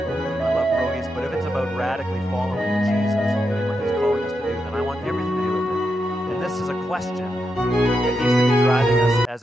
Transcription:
0.05 1.27 B3 soft
0.05 1.28 C#4 soft
0.05 1.29 G#4 soft
0.05 0.27 B4 medium
0.05 0.39 B5 medium
0.10 0.64 E2 medium
0.10 0.61 E2 soft
0.10 0.40 C#4 medium
0.10 0.39 G#4 soft
0.25 0.41 C#5 medium
0.40 0.70 C#4 soft
0.40 0.70 G#4 soft
0.40 0.73 E5 medium
0.40 0.71 B5 soft
0.70 1.22 E2 soft
0.70 1.26 E2 soft
0.70 1.01 C#4 soft
0.70 1.00 G#4 soft
0.70 0.86 D#5 medium
0.70 1.01 B5 soft
0.86 0.93 C#5 medium
1.02 1.32 C#4 soft
1.02 1.32 G#4 soft
1.02 1.33 B5 soft
1.18 1.32 B4 medium
1.29 2.50 A#3 soft
1.29 2.51 C#4 soft
1.29 2.52 A#4 soft
1.29 1.63 A#4 soft
1.33 1.87 F#2 medium
1.33 1.85 F#2 soft
1.33 1.63 C#4 soft
1.33 1.39 A#4 medium
1.33 1.62 A#5 medium
1.48 1.54 C5 medium
1.53 1.81 B4 medium
1.64 1.95 C#4 soft
1.64 1.92 A#4 soft
1.64 1.94 A#5 soft
1.79 1.95 C#5 medium
1.94 2.47 F#2 soft
1.94 2.50 F#2 medium
1.94 2.25 C#4 soft
1.94 2.24 A#4 soft
1.94 2.25 A#5 soft
2.25 2.57 C#4 soft
2.25 2.56 A#4 soft
2.25 2.56 A#5 soft
2.50 3.73 G#3 soft
2.50 3.74 B3 soft
2.50 3.75 G#4 soft
2.55 3.08 G#2 soft
2.55 3.11 G#2 medium
2.55 2.87 B3 soft
2.55 2.85 G#4 soft
2.55 2.89 D#5 medium
2.55 2.86 B5 soft
2.87 3.18 B3 soft
2.87 3.17 G#4 soft
2.87 2.92 F5 medium
2.87 3.18 B5 soft
2.91 3.20 E5 medium
3.18 3.70 G#2 soft
3.18 3.73 G#2 medium
3.18 3.48 B3 soft
3.18 3.48 G#4 soft
3.18 3.34 D#5 medium
3.18 3.48 B5 soft
3.35 3.48 C#5 medium
3.49 3.80 B3 soft
3.49 3.79 G#4 soft
3.49 3.83 B4 medium
3.49 3.79 B5 soft
3.76 5.00 B3 soft
3.76 5.01 C#4 soft
3.76 5.01 G#4 soft
3.76 4.10 G#4 soft
3.76 4.10 B5 soft
3.80 4.33 E2 soft
3.80 4.35 E2 soft
3.80 4.11 C#4 soft
3.80 3.98 A#4 medium
3.97 4.14 G#4 medium
4.11 4.42 C#4 soft
4.11 4.40 G#4 soft
4.11 4.42 B4 medium
4.11 4.41 B5 soft
4.41 4.98 E2 soft
4.41 4.96 E2 soft
4.41 4.72 C#4 soft
4.41 4.72 G#4 soft
4.41 4.50 A#4 medium
4.41 4.72 B5 soft
4.73 5.05 C#4 soft
4.73 5.05 G#4 soft
4.73 4.81 G#4 medium
4.73 5.03 B5 soft
5.01 5.61 F#2 medium
5.01 6.25 B3 soft
5.01 6.26 D#4 soft
5.01 5.36 D#4 soft
5.01 6.27 F#4 soft
5.01 5.36 F#4 soft
5.01 6.90 F#4 medium
5.01 5.35 B5 soft
5.06 5.58 F#2 soft
5.36 5.68 D#4 soft
5.36 5.67 F#4 soft
5.36 5.67 B5 soft
5.68 6.24 F#2 soft
5.68 6.21 F#2 soft
5.68 5.99 D#4 soft
5.68 5.99 F#4 soft
5.68 5.99 B5 soft
6.00 6.31 D#4 soft
6.00 6.29 F#4 soft
6.00 6.31 B5 soft
6.27 6.86 F#2 medium
6.27 7.50 A#3 soft
6.27 7.51 C#4 soft
6.27 7.52 F#4 soft
6.27 6.61 F#4 soft
6.27 6.61 A#5 soft
6.31 6.84 F#2 soft
6.31 6.62 C#4 soft
6.62 6.93 C#4 soft
6.62 6.92 F#4 soft
6.62 6.93 A#5 soft
6.94 7.49 F#2 medium
6.94 7.47 F#2 soft
6.94 7.24 C#4 soft
6.94 7.24 F#4 soft
6.94 7.24 A#5 soft
7.25 7.56 C#4 soft
7.25 7.56 F#4 soft
7.25 7.56 A#5 soft
7.55 8.15 B1 medium
7.55 8.15 B2 medium
7.55 8.15 D#4 medium
7.55 7.71 F#4 medium
7.55 7.62 F#5 loud
7.55 7.63 F#5 medium
7.72 7.87 G#4 medium
7.72 7.87 G#5 medium
7.87 7.93 B4 medium
7.87 8.03 B5 medium
8.03 8.09 A#4 medium
8.03 8.10 A#5 medium
8.03 8.19 A#5 medium
8.18 8.79 B2 medium
8.18 8.79 B3 medium
8.18 8.76 B3 medium
8.18 8.76 D#4 soft
8.18 8.76 F#4 medium
8.18 8.80 G#4 medium
8.18 8.48 B4 medium
8.18 8.50 B5 loud
8.18 8.49 B5 medium
8.49 8.80 G#4 medium
8.49 8.80 G#5 loud
8.49 8.81 G#5 medium
8.80 9.25 A#1 medium
8.80 9.25 A#2 medium
8.80 9.25 F#4 medium
8.80 9.13 A#4 medium
8.80 9.11 A#5 medium
9.10 9.25 B4 medium
9.10 9.25 B5 loud
9.10 9.25 B5 medium

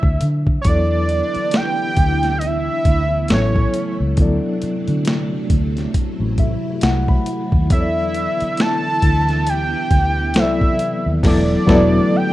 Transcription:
0.00 0.18 D2 medium
0.00 0.61 B2 soft
0.00 0.61 F#3 medium
0.00 0.62 E4 medium
0.00 0.62 A4 soft
0.00 0.63 C5 medium
0.00 0.22 E5 loud
0.00 kick medium
0.21 0.57 D3 medium
0.21 closed hi-hat medium
0.47 kick medium
0.61 1.21 E2 medium
0.61 4.14 E3 medium
0.61 3.27 E4 medium
0.61 0.68 C#5 medium
0.61 kick medium
0.61 closed hi-hat medium
0.66 3.27 D3 medium
0.66 3.26 F#3 medium
0.66 3.27 B3 medium
0.66 3.26 B3 medium
0.66 3.27 E4 medium
0.66 3.28 A4 medium
0.66 1.58 D5 medium
0.70 3.28 D5 medium
1.09 closed hi-hat soft
1.35 muted fingered electric bass stroke soft
1.35 closed hi-hat soft
1.51 finger snap medium
1.51 snare loud
1.51 closed hi-hat medium
1.56 2.40 G5 loud
1.97 2.68 D2 medium
1.97 kick medium
1.97 closed hi-hat medium
2.23 snare soft
2.23 closed hi-hat soft
2.38 2.48 D#5 medium
2.38 closed hi-hat medium
2.46 3.32 E5 loud
2.85 3.32 D2 medium
2.85 kick medium
2.85 closed hi-hat medium
3.28 3.65 A1 loud
3.28 4.17 C#3 medium
3.28 4.18 F#3 medium
3.28 4.16 A3 medium
3.28 4.18 B3 medium
3.28 4.17 E4 medium
3.28 4.19 E4 medium
3.28 4.19 A4 medium
3.28 finger snap medium
3.28 snare loud
3.28 closed hi-hat medium
3.33 4.19 C#5 medium
3.33 3.97 C#5 medium
3.56 kick medium
3.74 closed hi-hat medium
4.00 4.15 C#2 medium
4.17 4.38 D2 medium
4.17 7.67 C3 medium
4.17 4.26 F3 medium
4.17 7.67 F#3 medium
4.17 7.67 A3 medium
4.17 7.67 B3 medium
4.17 5.92 D4 medium
4.17 7.68 E4 medium
4.17 kick loud
4.17 closed hi-hat medium
4.21 7.69 F#3 medium
4.21 7.68 A4 medium
4.21 7.69 D5 medium
4.62 muted fingered electric bass stroke soft
4.62 closed hi-hat soft
4.88 5.38 D3 medium
4.88 closed hi-hat soft
5.05 finger snap medium
5.05 snare loud
5.05 closed hi-hat medium
5.50 5.86 D2 medium
5.50 kick medium
5.50 closed hi-hat medium
5.77 snare soft
5.77 closed hi-hat soft
5.94 7.69 E4 medium
5.94 muted fingered electric bass stroke soft
5.94 kick medium
5.94 closed hi-hat medium
6.20 6.55 A1 medium
6.38 6.80 E5 medium
6.38 kick medium
6.38 closed hi-hat soft
6.81 7.18 C2 medium
6.81 7.07 F#5 medium
6.81 finger snap medium
6.81 snare loud
6.81 closed hi-hat medium
7.08 7.67 B5 medium
7.08 kick medium
7.26 closed hi-hat medium
7.52 7.71 D#2 medium
7.52 kick medium
7.70 8.26 E2 loud
7.70 10.32 D3 medium
7.70 10.33 E3 medium
7.70 10.31 F#3 medium
7.70 11.20 B3 medium
7.70 10.32 B3 medium
7.70 11.20 E4 medium
7.70 10.32 E4 medium
7.70 10.33 A4 medium
7.70 8.62 E5 loud
7.70 kick loud
7.70 closed hi-hat medium
7.74 7.80 C#5 soft
7.81 10.36 D5 medium
8.14 closed hi-hat medium
8.40 muted fingered electric bass stroke soft
8.40 closed hi-hat soft
8.57 9.51 A5 loud
8.57 finger snap medium
8.57 snare loud
8.57 closed hi-hat medium
9.02 9.74 D2 medium
9.02 kick medium
9.02 closed hi-hat medium
9.29 snare soft
9.29 closed hi-hat soft
9.47 10.40 G5 loud
9.47 closed hi-hat medium
9.91 10.36 D2 medium
9.91 kick medium
9.91 closed hi-hat medium
10.34 10.71 C2 medium
10.34 11.22 C3 medium
10.34 12.32 E3 medium
10.34 11.22 F#3 medium
10.34 11.22 B3 medium
10.34 11.23 E4 medium
10.34 11.24 A4 medium
10.34 10.44 C5 medium
10.34 finger snap medium
10.34 snare loud
10.34 closed hi-hat medium
10.39 11.07 E5 medium
10.44 11.26 D5 medium
10.61 kick medium
10.79 closed hi-hat medium
11.06 11.20 D#2 medium
11.22 11.55 E1 loud
11.22 12.32 D3 medium
11.22 12.32 F#3 medium
11.22 11.54 F#3 medium
11.22 12.32 A3 medium
11.22 11.55 B3 medium
11.22 11.55 E4 medium
11.22 11.56 A4 medium
11.22 kick loud
11.22 snare medium
11.22 crash medium
11.27 11.57 D5 medium
11.27 12.18 D5 medium
11.67 11.99 E1 loud
11.67 11.98 F#3 medium
11.67 11.99 B3 loud
11.67 11.99 E4 medium
11.67 12.00 A4 loud
11.67 kick medium
11.67 snare loud
11.71 12.01 D5 medium
12.16 12.32 G5 loud

